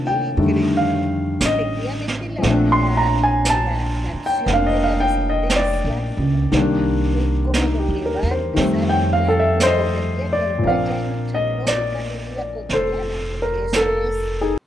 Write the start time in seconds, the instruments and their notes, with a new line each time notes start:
Already playing: upright bass C3, grand piano D#3 F3 A#3 D4 A5
0.07 grand piano G5
0.37 upright bass F2, grand piano D3 D#3 G3 A3, brush sweep
0.77 grand piano F5
1.41 upright bass A1, brush sweep, snare, hi-hat pedal
1.46 grand piano D#5
2.08 snare
2.38 grand piano F3 A3
2.43 upright bass A#1, grand piano C4, brush sweep, snare
2.50 grand piano D4
2.72 grand piano C6
2.97 grand piano A#5
3.23 grand piano G#5
3.45 brush sweep, snare, hi-hat pedal
3.50 grand piano A5
4.13 muted upright bass stroke
4.26 grand piano G5
4.46 upright bass F1, grand piano A#3, brush sweep, snare
4.51 grand piano D4 F5
4.67 grand piano D#5
4.84 grand piano F5
5.00 grand piano G5
5.29 grand piano D#5
5.50 brush sweep, snare, hi-hat pedal
5.56 grand piano D5
5.84 upright bass A#1
6.17 upright bass C#2
6.51 upright bass C2, grand piano D#3 G3 A#3, brush sweep, snare
6.57 grand piano D4
7.54 grand piano D#4, brush sweep, snare, hi-hat pedal
7.80 grand piano G4
7.88 upright bass D#2
8.06 grand piano A#4
8.23 upright bass E2
8.31 grand piano C5
8.54 upright bass F2, grand piano D#3 G3 A3, brush sweep, snare
8.59 grand piano C4
8.89 grand piano G5
9.13 grand piano F5
9.28 grand piano A4
9.40 grand piano E5
9.60 grand piano C5, brush sweep, snare, hi-hat pedal
9.66 grand piano D#5
10.33 grand piano D5
10.58 grand piano A#2 F3
10.63 upright bass A#1, grand piano A#3, brush sweep
10.67 grand piano C4 D5 F5
11.34 grand piano D#5
11.66 grand piano D5, brush sweep, snare, hi-hat pedal
12.38 grand piano D5
12.69 upright bass F1, grand piano C5, brush sweep, snare
12.74 grand piano A4
13.42 grand piano A#4
13.73 grand piano A4, brush sweep, snare, hi-hat pedal
14.41 grand piano D#4 G#4